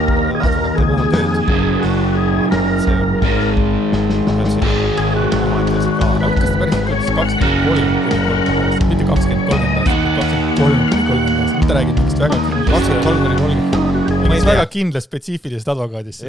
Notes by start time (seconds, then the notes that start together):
Already playing: D#2 D#3 A#3 D#4 A#4
0.08 kick
0.35 G#4
0.40 D#2 A#4, kick, open hi-hat
0.75 C#2 G#4, kick
0.97 snare
1.13 F2, snare, open hi-hat
1.48 F#1 F#2 C#3 F#3, kick
1.80 F#4, open hi-hat
1.84 F#1
2.15 G#4
2.51 F#1 A#4, snare, open hi-hat
2.87 F#1, kick
3.22 G#1 G#2 D#3, kick, open hi-hat
3.26 G#3
3.39 snare
3.57 kick
3.92 G#1, snare
4.10 snare
4.27 G#1, snare
4.44 snare
4.62 G#1 G#2 D#3 G#3, kick, crash
4.97 G#1 G#4, ride
5.16 F#4
5.32 G#1, snare, ride
5.67 ride
6.01 G#1, kick, ride
6.21 B4
6.36 F#1, kick, ride
6.72 G#1, snare, ride
6.87 C5
6.91 C#5
7.07 G#1, ride
7.22 F5 F#5
7.41 F#1 F#2 C#3 F#3 A#4 F#5, kick, ride
7.76 ride
8.11 F#1, snare, ride
8.46 F#1, snare, ride
8.81 F#1, kick, ride
9.16 C#5, kick, ride
9.51 C#2 D#5, snare, ride
9.86 D#2 D#3 A#3 D#4 F#5, kick, ride
10.21 D#2, ride
10.56 D#2, ride
10.88 F5, ride
10.92 D#2 F#5, snare
11.27 ride
11.62 D#2, kick, ride
11.97 C#2, kick, ride
12.30 D#2 D4, snare, ride
12.34 D#4
12.52 G#4
12.67 F#1 F#2 C#3 F#3 F#4, kick, ride
13.03 F#1 F#4, ride
13.38 ride
13.73 F#1 D#4, snare, ride
13.95 F#4
14.05 F#1 G4, ride
14.11 G#4
14.25 kick
14.43 F#1, kick, ride